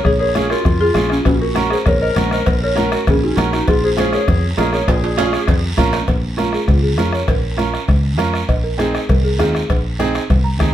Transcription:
0.04 A#1 G#4 C#5, bombo low, bombo rim, high conga, long guiro
0.19 G#4 A#4 C#5
0.35 C#4 F4 G#4, bombo rim, high conga, short guiro
0.50 F4 F#4 A#4, bombo rim, short guiro
0.65 F2, bombo low, bombo rim, high conga, low conga, long guiro
0.80 F4 G#4
0.94 A#1 C#4 F4 G#4, bombo rim, high conga, short guiro
1.10 C#4 F4, bombo rim, short guiro
1.25 A#1 C#4 F#4, bombo low, bombo rim, cowbell, high conga, long guiro
1.40 F#4 A#4
1.55 C#4 F#4 A#4, bombo rim, high conga, short guiro
1.70 G#4 C5, bombo rim, short guiro
1.85 A#1 A#4 C#5, bombo low, bombo rim, cowbell, high conga, low conga, long guiro
2.00 A#4 C5 D#5
2.16 A#1 C#4 F#4 A#4, bombo rim, high conga, low conga, short guiro
2.31 A#4 C5 D#5, bombo rim, short guiro
2.46 A#1, bombo low, bombo rim, cowbell, high conga, long guiro
2.62 A#4 C#5
2.75 C#4 F#4 A#4, bombo rim, high conga, short guiro
2.92 F#4 A#4, bombo rim, short guiro
3.07 A#1 C#4 G#4, bombo low, bombo rim, cowbell, high conga, low conga, long guiro
3.23 C#4 D#4 F#4
3.36 A#1 C#4 F#4 A#4, bombo rim, high conga, short guiro
3.53 D#4 F#4, bombo rim, short guiro
3.68 A#1 F4 G#4, bombo low, bombo rim, cowbell, high conga, long guiro
3.84 G#4 C5
3.97 C#4 F4 G#4 C5, bombo rim, high conga, short guiro
4.13 G#4 A#4 C#5, bombo rim, short guiro
4.28 F2, bombo low, bombo rim, cowbell, high conga, low conga, long guiro
4.57 A#1 C#4 F4 G#4 A#4 D#5, bombo rim, high conga, low timbale, short guiro
4.73 G#4 A#4 C#5, bombo rim, short guiro
4.88 A#1, bombo low, bombo rim, cowbell, high conga, high timbale, long guiro
5.04 high timbale
5.17 C#4 F4 G#4, bombo rim, high conga, high timbale, short guiro
5.33 bombo rim, short guiro
5.47 F2, bombo low, bombo rim, cowbell, high conga, low conga, low timbale, long guiro
5.77 A#1 C#4 F4 A#4, bombo low, bombo rim, high conga, low timbale, short guiro
5.93 bombo rim, low timbale, short guiro
6.08 A#1, bombo low, bombo rim, cowbell, high conga, low conga, long guiro
6.37 C#4 F4 A#4, bombo rim, high conga, short guiro
6.53 G#4, bombo rim, short guiro
6.68 C#2 F4, bombo low, bombo rim, cowbell, high conga, low conga, long guiro
6.83 G#4
6.98 F2 C#4 F4 A#4, bombo rim, high conga, short guiro
7.13 C#5, bombo rim, short guiro
7.28 A#1 A#4, bombo low, bombo rim, cowbell, high conga, low conga, long guiro
7.57 C#4 F4 A#4, bombo rim, high conga, short guiro
7.74 bombo rim, short guiro
7.88 C#2, bombo low, bombo rim, cowbell, high conga, low conga, long guiro
8.17 F2 C#4 F4 A#4, bombo rim, high conga, short guiro
8.34 bombo rim, short guiro
8.49 A#1 D#5, bombo low, bombo rim, cowbell, high conga, long guiro
8.64 A#4
8.78 C4 D#4 G#4, bombo rim, high conga, short guiro
8.94 D#5, bombo rim, short guiro
9.09 C2 A#4, bombo low, bombo rim, cowbell, high conga, low conga, long guiro
9.24 G#4
9.39 D#2 C4 D#4 F4 G#4, bombo rim, high conga, low conga, low timbale, short guiro
9.55 bombo rim, short guiro
9.70 A#1, bombo low, bombo rim, cowbell, high conga, long guiro
9.99 C4 D#4 G#4, bombo rim, high conga, short guiro
10.15 bombo rim, short guiro
10.30 C2, bombo low, bombo rim, cowbell, high conga, low conga, long guiro
10.44 A#5
10.59 D#2 C4 D#4 G#4, bombo low, bombo rim, high conga, short guiro

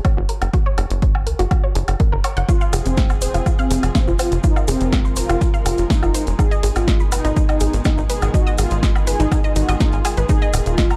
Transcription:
0.05 C#5, kick, closed hi-hat, low woodblock
0.17 F#1 F#4
0.29 A#4, closed hi-hat
0.42 F#1, closed hi-hat, low woodblock
0.53 F#4, kick, closed hi-hat
0.66 C#5
0.78 F#1 G#4, closed hi-hat, low woodblock
0.90 F#1, closed hi-hat
1.02 C#5, kick, closed hi-hat
1.15 G#5, low woodblock
1.27 C#2 A#4, closed hi-hat
1.39 F#1 F#4, closed hi-hat
1.51 F#4, kick, closed hi-hat, low woodblock
1.64 C#5
1.75 F#1 G#4, closed hi-hat
1.88 F#1, closed hi-hat, low woodblock
2.00 A#4, kick, closed hi-hat
2.12 F#1 A#4
2.24 C#5, closed hi-hat, low woodblock
2.37 F#1 F#5, closed hi-hat
2.48 C3 F3 G#3 F4 G#4, kick, closed hi-hat, cabasa
2.61 F5, cabasa
2.73 F1 G#4, open hi-hat, cabasa, low woodblock
2.85 F1 C4, closed hi-hat, cabasa
2.97 F5, kick, snare, closed hi-hat, cabasa
3.10 C6, cabasa, low woodblock
3.21 D#1 C4 C5, open hi-hat, cabasa
3.34 F1 F4, closed hi-hat, cabasa
3.46 F4, kick, closed hi-hat, cabasa, low woodblock
3.59 C4 F5, cabasa
3.71 F1 G#4, open hi-hat, cabasa
3.83 F1, closed hi-hat, cabasa, low woodblock
3.95 C4 F5, kick, snare, closed hi-hat, cabasa
4.07 F1 F4, cabasa
4.19 F4 C5, open hi-hat, cabasa, low woodblock
4.32 F1, closed hi-hat, cabasa
4.44 D#4 F4 A#4, kick, closed hi-hat, cabasa
4.56 F5, cabasa, low woodblock
4.68 F1 C4 G#4, open hi-hat, cabasa
4.81 F1, closed hi-hat, cabasa
4.92 F5, kick, snare, closed hi-hat, cabasa, low woodblock
5.05 C6, cabasa
5.16 D#1 F4 C5, open hi-hat, cabasa
5.29 F1 F4, closed hi-hat, cabasa, low woodblock
5.41 F4, kick, snare, closed hi-hat, cabasa
5.54 F5, cabasa
5.66 F1 F4 G#4, open hi-hat, cabasa, low woodblock
5.78 F1, closed hi-hat, cabasa
5.90 D#4 F5, kick, snare, closed hi-hat, cabasa
6.03 F1 F4, cabasa, low woodblock
6.14 C5, open hi-hat, cabasa
6.27 F1, closed hi-hat, cabasa
6.39 B2 D#3 D#4 G#4, kick, closed hi-hat, cabasa, low woodblock
6.51 D#5, cabasa
6.63 G#1 G#4, open hi-hat, cabasa
6.76 G#1 F4, closed hi-hat, cabasa, low woodblock
6.88 D#5, kick, snare, closed hi-hat, cabasa
7.00 B5, cabasa
7.12 F#1 D#4 B4, open hi-hat, cabasa, low woodblock
7.25 G#1 D#4, closed hi-hat, cabasa
7.36 D#4, kick, closed hi-hat, cabasa
7.49 D#4 D#5, cabasa, low woodblock
7.60 G#1 G#4, open hi-hat, cabasa
7.73 G#1, closed hi-hat, cabasa
7.85 D#4 D#5, kick, snare, closed hi-hat, cabasa, low woodblock
7.98 G#1 D#4, cabasa
8.09 G#4 B4, open hi-hat, cabasa
8.22 G#1, closed hi-hat, cabasa, low woodblock
8.34 D#4 F4 F#4, kick, closed hi-hat, cabasa
8.47 D#5, cabasa
8.58 G#1 F4 G#4, open hi-hat, cabasa, low woodblock
8.70 G#1, closed hi-hat, cabasa
8.83 D#5, kick, snare, closed hi-hat, cabasa
8.95 B5, cabasa, low woodblock
9.07 F#1 G#4 B4, open hi-hat, cabasa
9.20 G#1 D#4, closed hi-hat, cabasa
9.31 D#4, kick, snare, closed hi-hat, cabasa, low woodblock
9.44 D#5, cabasa
9.56 G#1 D#4 F#4, open hi-hat, cabasa
9.69 G#1 D#5, closed hi-hat, cabasa, low woodblock
9.80 D#4 F4, kick, snare, closed hi-hat, cabasa
9.92 G#1 G#5, cabasa
10.05 G#4, open hi-hat, cabasa, low woodblock
10.17 G#1 B4, closed hi-hat, cabasa
10.29 A#2 D#4 G#4, kick, closed hi-hat, cabasa
10.42 D#5, cabasa
10.53 D#1, open hi-hat, cabasa, low woodblock
10.66 D#1 F4, closed hi-hat, cabasa
10.78 D#5, kick, snare, closed hi-hat, cabasa
10.90 A#5, cabasa, low woodblock

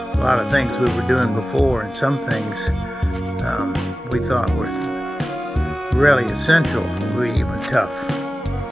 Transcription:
Already playing: F#3 A#3 C#4 D#4 F4 A#4 C#5 D#6
0.14 G#2 C#4 G#5, kick, closed hi-hat
0.50 C#2, closed hi-hat
0.69 G#3 B3 D#4 F#4 B4
0.86 F2 B3, snare, closed hi-hat
1.21 G#2 F#3 A#3 C#4 F4 A#4, closed hi-hat
1.58 F#1 A#4 F5 C#6, kick, closed hi-hat
1.95 closed hi-hat
2.31 snare, closed hi-hat
2.67 F#1, kick, closed hi-hat
3.03 F#2, kick, closed hi-hat
3.39 A#1, closed hi-hat
3.58 F#3 A#3 C#4 F4 A#4
3.75 F#2, snare, closed hi-hat
4.11 F#1 F#3 C#4 D#4 F4 A#4, closed hi-hat
4.30 F#2
4.46 D#2 F#3 C#4 D#4 F#4 A#4 C#5 F5 D#6, kick, closed hi-hat
4.55 F4
4.62 F#4
4.84 closed hi-hat
5.20 F4, snare, closed hi-hat
5.56 D#2 F#4, kick, closed hi-hat
5.92 G#2 G#5, kick, closed hi-hat
6.28 C#2 D#4, closed hi-hat
6.47 G#3 B3 D#4 F#4 B4
6.65 F2, snare, closed hi-hat
6.99 G#2 F#3 A#3 C#4 D#4 F4 A#4, closed hi-hat
7.36 F#1 C#4 A#4 F5 C#6, kick, closed hi-hat
7.72 C#4, closed hi-hat
8.09 snare, closed hi-hat
8.45 F#1 A#3, closed hi-hat
8.52 B3
8.60 A#3

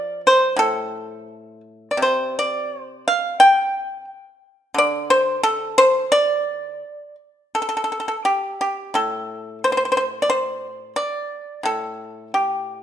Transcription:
Already playing: F3 D5
0.27 C5
0.56 A2 A4
1.91 D5
1.97 C3
2.02 C5
2.39 D5
2.81 C5
3.08 F5
3.40 G5
4.74 D3 D5
5.10 C5
5.43 A4
5.78 C5
6.12 D5
7.55 A4
7.62 A4
7.69 A4
7.77 A4
7.84 A4
7.92 A4
8.00 A4
8.08 A4
8.25 G4
8.61 G4
8.94 A2 A4
9.64 C5
9.72 C5
9.77 C5
9.85 C5
9.92 C5
9.97 C5
10.22 D5
10.30 C5
10.96 D5
11.63 A2 A4
12.34 G4

